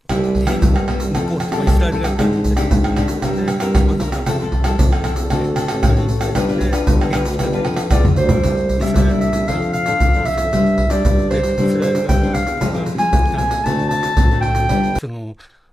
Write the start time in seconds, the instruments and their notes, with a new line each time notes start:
0.09 tuba C2, nylon-string guitar C3 G3 B3 E4, pandeiro, tamborim, shaker, surdo
0.24 pandeiro, shaker
0.35 pandeiro, surdo
0.47 tuba G2, nylon-string guitar G3 B3 E4, pandeiro, tamborim, shaker
0.62 tuba C2, nylon-string guitar G2, pandeiro, shaker, surdo
0.76 pandeiro, tamborim, shaker
0.87 nylon-string guitar G3 B3 E4, pandeiro, tamborim
0.99 tuba C2, pandeiro, shaker
1.14 tuba F2, nylon-string guitar F3 C4 E4 A4, pandeiro, tamborim, shaker, surdo
1.29 pandeiro, shaker
1.40 pandeiro, tamborim, shaker
1.51 tuba C2, nylon-string guitar C4 E4 A4, pandeiro, tamborim, shaker
1.67 nylon-string guitar C3, pandeiro, tamborim, shaker, surdo
1.81 pandeiro, shaker
1.92 nylon-string guitar C4 E4 A4, pandeiro
2.04 tuba G2, pandeiro, tamborim, shaker
2.18 tuba G#2, nylon-string guitar G#3 C4 D4 G4, pandeiro, tamborim, shaker, surdo
2.33 pandeiro, shaker
2.44 pandeiro, shaker, surdo
2.56 tuba D#2, nylon-string guitar C4 D4 G4, pandeiro, tamborim, shaker
2.70 tuba G#2, nylon-string guitar D#3, pandeiro, shaker, surdo
2.84 pandeiro, tamborim, shaker
2.96 nylon-string guitar C4 D4 G4, pandeiro, tamborim, shaker
3.08 tuba D#2, pandeiro, shaker
3.22 tuba G2, nylon-string guitar G3 C4 E4 A#4, pandeiro, tamborim, shaker, surdo
3.36 pandeiro, shaker
3.48 pandeiro, tamborim, shaker
3.60 tuba G2, nylon-string guitar C4 E4 A#4, pandeiro, tamborim, shaker
3.75 nylon-string guitar G3, pandeiro, tamborim, shaker, surdo
3.88 pandeiro, shaker
4.00 nylon-string guitar C4 E4 A#4, pandeiro, shaker
4.12 tuba E2, pandeiro, tamborim, shaker
4.26 tuba F2, nylon-string guitar F3 C4 E4 A4, pandeiro, tamborim, shaker, surdo
4.40 nylon-string guitar C4 E4 A4, pandeiro, shaker
4.52 pandeiro, surdo
4.64 tuba C2, nylon-string guitar C4 E4 A4, pandeiro, tamborim, shaker
4.79 tuba F2, nylon-string guitar C3, pandeiro, shaker, surdo
4.92 pandeiro, tamborim, shaker
5.04 nylon-string guitar C4 E4 A4, pandeiro, tamborim, shaker
5.16 tuba E2, pandeiro, shaker
5.30 tuba D2, nylon-string guitar D3 C4 F#4 A4, pandeiro, tamborim, shaker, surdo
5.44 pandeiro, shaker
5.56 nylon-string guitar C4 F#4 A4, pandeiro, tamborim, shaker
5.68 tuba A1, pandeiro, tamborim, shaker
5.83 nylon-string guitar A2, pandeiro, tamborim, shaker, surdo
5.97 nylon-string guitar C4 F#4 A4, pandeiro, shaker
6.09 pandeiro, shaker
6.21 tuba A1, pandeiro, tamborim, shaker
6.35 tuba G1, nylon-string guitar G3 D4 F4 B4, pandeiro, tamborim, shaker, surdo
6.48 nylon-string guitar D4 F4 B4, pandeiro, shaker
6.61 pandeiro, shaker, surdo
6.72 nylon-string guitar D4 F4 B4, pandeiro, tamborim, shaker
6.87 tuba G1, nylon-string guitar D3, pandeiro, shaker, surdo
7.01 pandeiro, tamborim, shaker
7.13 nylon-string guitar D4 F4 B4, pandeiro, tamborim, shaker
7.25 tuba D2, pandeiro, shaker
7.39 tuba G1, nylon-string guitar G3, pandeiro, tamborim, shaker, surdo
7.53 nylon-string guitar D4 F4 B4, pandeiro, shaker
7.65 tuba F2, pandeiro, tamborim
7.76 pandeiro, tamborim, shaker
7.91 tuba E2, nylon-string guitar D3 D4 F4 B4, clarinet D5, pandeiro, tamborim, shaker, surdo
8.05 surdo, pandeiro, shaker
8.16 tuba D2, clarinet C5, pandeiro, shaker
8.29 nylon-string guitar G3 D4 E4, pandeiro, shaker, surdo
8.43 tuba C2, nylon-string guitar C3, pandeiro, shaker, surdo
8.57 pandeiro, shaker
8.69 pandeiro, shaker, surdo
8.81 tuba C3, nylon-string guitar G3 D4 E4, clarinet E5, pandeiro, shaker
8.96 tuba C2, nylon-string guitar G3, pandeiro, shaker, surdo
9.10 nylon-string guitar G3 D4 E4, pandeiro, shaker
9.20 clarinet E5, pandeiro, shaker
9.33 tuba C2, pandeiro, shaker
9.48 tuba F2, nylon-string guitar F3 D4 A4 C5, clarinet F5, pandeiro, shaker, surdo
9.62 pandeiro, shaker
9.73 clarinet F5, pandeiro, shaker
9.86 nylon-string guitar D4 A4 C5, pandeiro, shaker
10.00 tuba F2, nylon-string guitar C3, pandeiro, shaker, surdo
10.14 nylon-string guitar D4 A4 C5, pandeiro, shaker
10.25 clarinet E5, pandeiro, shaker
10.38 tuba F2, pandeiro, shaker
10.52 tuba G2, nylon-string guitar G3 D4 G4 C5, pandeiro, shaker, surdo
10.66 pandeiro, shaker
10.78 pandeiro, surdo
10.90 tuba G3, nylon-string guitar D4 G4 C5, clarinet D5, pandeiro, shaker
11.05 tuba G2, nylon-string guitar D3, pandeiro, shaker, surdo
11.19 pandeiro, shaker
11.30 nylon-string guitar D4 G4 C5, clarinet C5, pandeiro
11.42 tuba G2, pandeiro, shaker
11.57 tuba G2, nylon-string guitar G3 D4 E4 C5, pandeiro, shaker, surdo
11.71 pandeiro, shaker
11.82 clarinet C5, pandeiro, shaker
11.95 pandeiro, shaker
12.09 tuba G2, nylon-string guitar G3 D4 E4 C5, clarinet G5, pandeiro, shaker, surdo
12.23 nylon-string guitar D4 E4 C5, pandeiro, shaker
12.34 clarinet F5, pandeiro, shaker
12.46 tuba E2, pandeiro, shaker
12.61 tuba F2, nylon-string guitar F3 G#3 C4 G4, pandeiro, shaker, surdo
12.74 nylon-string guitar G#3 C4 G4, pandeiro, shaker
12.86 pandeiro, shaker
12.98 tuba F3, nylon-string guitar G#3 C4, clarinet G#5, pandeiro, shaker
13.13 tuba F2, nylon-string guitar C3, pandeiro, shaker, surdo
13.27 pandeiro, shaker
13.37 nylon-string guitar G#3 C4 G4, clarinet G#5, pandeiro, shaker
13.51 pandeiro, shaker
13.64 tuba D2, nylon-string guitar D3 A3 C4 F#4, clarinet A5, pandeiro, shaker, surdo
13.79 pandeiro, shaker
13.89 clarinet A5, pandeiro, shaker
14.03 pandeiro, shaker
14.17 tuba D2, nylon-string guitar A2 A3 C4 F#4, pandeiro, shaker, surdo
14.31 nylon-string guitar A3 C4 F#4, pandeiro, shaker
14.41 clarinet G5, pandeiro
14.54 tuba D2, pandeiro, shaker
14.69 tuba G1, nylon-string guitar G3 B3 D4 G4, pandeiro, shaker, surdo
14.83 pandeiro, shaker
14.95 nylon-string guitar B3 D4, pandeiro, shaker, surdo